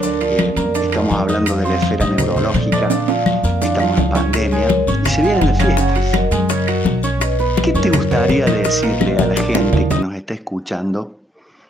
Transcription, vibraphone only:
\new Staff \with { instrumentName = "Vibraphone" } { \time 4/4 \key bes \phrygian \tempo 4 = 167 <bes' d''>8 <bes' d''>2. r8 | <c'' f''>4. <c'' ees''>8 <a' c''>4 <a' d''>8 <c'' ees''>8 | <d'' f''>8 <d'' f''>2. r8 | <aes' des''>8 <bes' des''>4 r8 \tuplet 3/2 { <f'' aes''>4 <ees'' ges''>8~ <ees'' ges''>8 <f'' aes''>4 } |
<des'' ges''>4 <bes' ees''>2~ <bes' ees''>8 r8 | <b' dis''>4. <bes' cis''>4 <bes' cis''>4 <bes' dis''>8~ | <bes' dis''>8 <ces'' ees''>4 <bes' d''>2 r8 | }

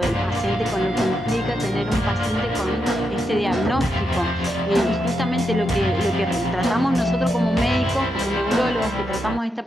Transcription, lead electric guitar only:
\new Staff \with { instrumentName = "Lead electric guitar" } { \time 6/8 \key bes \lydian \tempo 4. = 64 r8 f''8 f''4 c''8 bes'8~ | bes'2~ bes'8 r8 | r8 c''8 d''8 e''8 f''4~ | f''2 e''8 d''8 |
e''8 c''8 c''4. r8 | }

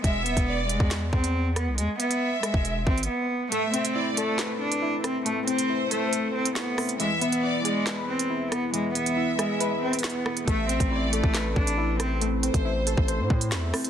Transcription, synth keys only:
\new Staff \with { instrumentName = "Synth keys" } { \time 4/4 \key a \minor \tempo 4 = 138 r1 | r1 | a8 c'8 e'8 a'8 b'4 e'8 c'8 | a8 c'8 e'8 a'4. e'8 c'8 |
e8 b8 e'8 gis'8 b'4 e'8 b8 | e8 b8 e'8 gis'8 b'4 e'8 b8 | a8 c'8 e'8 a'8 b'4 e'8 c'8 | a8 c'8 e'8 a'8 c''4 e'8 c'8 | }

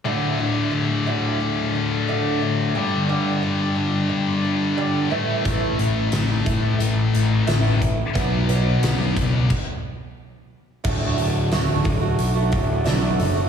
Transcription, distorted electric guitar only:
\new Staff \with { instrumentName = "Distorted electric guitar" } { \clef bass \time 4/4 \key d \major \tempo 4 = 89 <d, a, d>1 | <g, d g>2.~ <g, d g>8 <a, e a>8~ | <a, e a>2.~ <a, e a>8 r8 | <b, fis b>2 r2 |
r1 | }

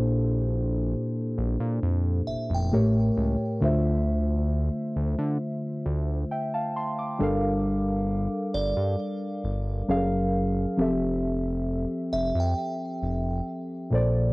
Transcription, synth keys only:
\new Staff \with { instrumentName = "Synth keys" } { \time 4/4 \key f \major \tempo 4 = 67 << { r1 | r2. <e'' g''>16 <f'' a''>16 <a'' c'''>16 d'''16~ | d'''16 r2. r8. | r1 | } \\ { <bes, bes d' a' c''>2. <a, a g' bes' cis''>4 | <d a f' c'' e''>1 | <g d' a' bes' f''>2. <fis cis' gis' a' ais' eis''>4 | <f c' g' a' e''>2.~ <f c' g' a' e''>8 <bes, bes a' c'' d''>8 | } >> }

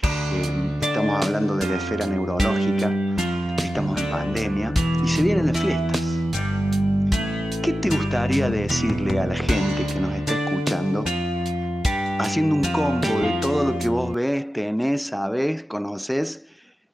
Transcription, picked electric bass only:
\new Staff \with { instrumentName = "Picked electric bass" } { \clef bass \time 6/8 \key d \minor \tempo 4. = 51 d,4 d4 f,4 | g,4 f,8. d,16 d,4 | e,,4 e,4 g,,4 | a,,4 g,,8. e,,16 e,,4 |
d,4 d4 f,4 | g,4 f,8 g,16 f,4~ f,16 | }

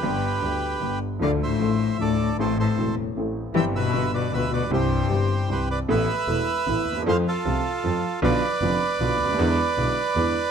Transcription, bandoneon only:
\new Staff \with { instrumentName = "Bandoneon" } { \time 3/4 \key c \major \tempo 4 = 154 <g' b'>2~ <g' b'>8 r8 | <d'' f''>8 <c'' e''>4. <a' d''>4 | <a' c''>8 <a' c''>4 r4. | <e'' g''>8 <b' e''>4 <b' d''>8 <b' e''>8 <b' d''>8 |
<g' c''>2 <g' b'>8 <b' d''>8 | \key a \minor <b' e''>2. | <c'' f''>8 <f' a'>2~ <f' a'>8 | <b' d''>2.~ |
<b' d''>2. | }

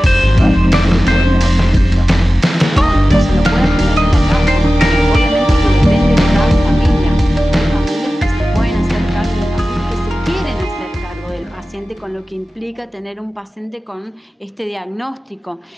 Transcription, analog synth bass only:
\new Staff \with { instrumentName = "Analog synth bass" } { \clef bass \time 4/4 \key f \dorian \tempo 4 = 88 f,,16 aes,,8 f,,8. f,,2 r8 | ees,,16 g,,8 ees,,8. ees,,2 r8 | ees,,16 g,,8 ees,,8. ees,,2 r8 | f,,16 aes,,8 f,,8. f,,2 r8 |
f,,16 aes,,8 f,,8. f,,2 f,,16 r16 | }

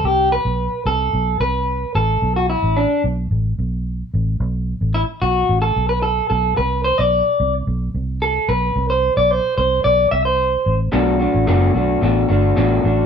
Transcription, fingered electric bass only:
\new Staff \with { instrumentName = "Fingered electric bass" } { \clef bass \time 4/4 \key c \lydian \tempo 4 = 110 c,8. b,,8 r16 c,8 b,,8 c,4 a,,8 | b,,8. a,,8 r16 b,,8 a,,8 b,,4 a,,8 | b,,8. a,,8 r16 b,,8 a,,8 b,,4 b,,8 | c,8. b,,8 r16 c,8 b,,8 c,4 b,,8 |
c,8. b,,8 r16 c,8 b,,8 c,4 a,,8 | b,,8. a,,16 fis,,8 b,,8 a,,8 g,,8 a,,8 a,,8 | }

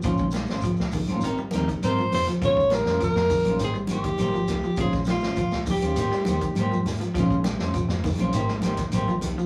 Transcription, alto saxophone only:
\new Staff \with { instrumentName = "Alto saxophone" } { \time 4/4 \key bes \dorian \tempo 4 = 101 r2. c''8 c''8 | des''8 bes'8 bes'4 aes'8 g'4. | aes'8 f'4 g'2 r8 | r1 | }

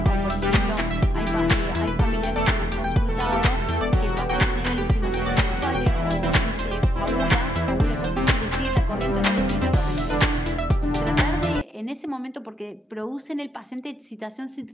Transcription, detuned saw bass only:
\new Staff \with { instrumentName = "Detuned saw bass" } { \clef bass \time 4/4 \key e \minor \tempo 4 = 124 r16 e,,16 e,,16 e,,16 r16 e,,16 e,,16 e,,16 r16 e,,16 e,,16 e,,16 r16 e,,16 e,16 e,,16 | r16 e,,16 e,,16 e,,16 r16 e,,16 e,,16 e,,16 r16 e,,16 e,,16 e,,16 r16 e,,16 e,16 e,,16 | r16 e,,16 e,,16 e,,16 r16 e,,16 e,,16 e,,16 r16 e,,16 e,,16 e,,16 r16 e,,16 e,16 e,,16 | r16 e,,16 e,,16 e,,16 r16 e,,16 e,,16 e,,16 r16 e,,16 e,,16 e,,16 r16 e,,16 e,16 e,,16 |
r16 e,,16 e,,16 e,,16 r16 e,,16 e,,16 e,,16 r16 e,,16 e,,16 e,,16 r16 e,,16 fis,,16 e,16 | r16 e,,16 e,,16 e,,16 r16 e,,16 e,,16 e,,16 r16 e,,16 e,,16 e,,16 r16 e,,16 e,16 e,,16 | }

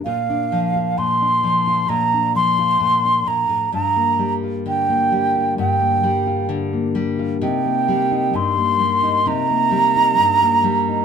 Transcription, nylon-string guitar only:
\new Staff \with { instrumentName = "Nylon-string guitar" } { \time 4/4 \key bes \major \tempo 4 = 65 << { <bes f'>16 d'8 f'8 d'8 f'16 f'16 d'8 f'8 d'8. | f'16 bes8 f'8 bes8 f'16 f'16 bes8 f'8 bes8 f'16 | ees'16 bes8 ees'8 bes8 ees'16 ees'16 bes8 ees'8 bes8 ees'16 | } \\ { bes,8 f8 bes,8 f8 bes,8 f8 bes,8 bes,16 a,16 | g,8 g8 d8 g8 g,8 g8 d8 g8 | c8 g8 g,8 g8 c8 g8 g,8 g8 | } >> }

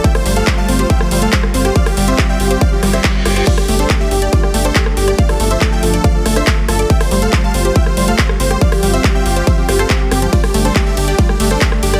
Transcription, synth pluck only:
\new Staff \with { instrumentName = "Synth pluck" } { \time 4/4 \key f \major \tempo 4 = 140 f16 f16 g16 a16 g16 g16 c'16 g'16 f16 f16 g16 a16 g16 g16 c'16 g'16 | f16 f16 g16 c'16 g16 g16 f'16 c''16 f16 f16 g16 c'16 g16 g16 f'16 c''16 | g16 g16 a16 d'16 a16 a16 g'16 d''16 g16 g16 a16 d'16 a16 a16 g'16 d''16 | f16 f16 a16 d'16 a16 a16 f'16 d''16 f16 f16 a16 d'16 a16 a16 f'16 d''16 |
f16 f16 g16 a16 g16 g16 c'16 g'16 f16 f16 g16 a16 g16 g16 c'16 g'16 | f16 f16 g16 c'16 g16 g16 f'16 c''16 f16 f16 c''16 c''16 c'16 g'16 c'16 f16 | g16 g16 a16 d'16 a16 a16 g'16 d''16 g16 g16 a16 d'16 a16 a16 g'16 d''16 | }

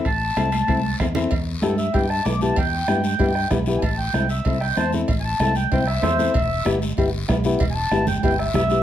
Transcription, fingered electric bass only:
\new Staff \with { instrumentName = "Fingered electric bass" } { \clef bass \time 4/4 \key e \phrygian \tempo 4 = 191 a,,4 c,4 c,4 e,4 | e,4 g,4 g,4 b,,4 | e,4 g,4 g,4 b,,4 | a,,4 c,4 c,4 e,4 |
a,,4 c,4 c,4 e,4 | e,,4 g,,4 g,,4 b,,4 | e,,4 g,,4 g,,4 b,,4 | }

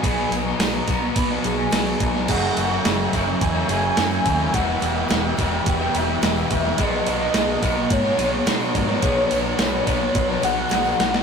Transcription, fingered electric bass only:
\new Staff \with { instrumentName = "Fingered electric bass" } { \clef bass \time 4/4 \key b \major \tempo 4 = 107 b,,8 b,,8 b,,8 b,,8 b,,8 b,,8 b,,8 b,,8 | fis,,8 fis,,8 fis,,8 fis,,8 e,8 fis,,8 fis,8 dis,8 | e,,8 e,,8 e,,8 e,,8 e,,8 e,,8 e,,8 e,,8 | b,,8 b,,8 b,,8 b,,8 gis,8 b,,8 b,8 gis,8 |
b,,8 b,,8 b,,8 b,,8 b,,8 b,,8 b,,8 b,,8 | }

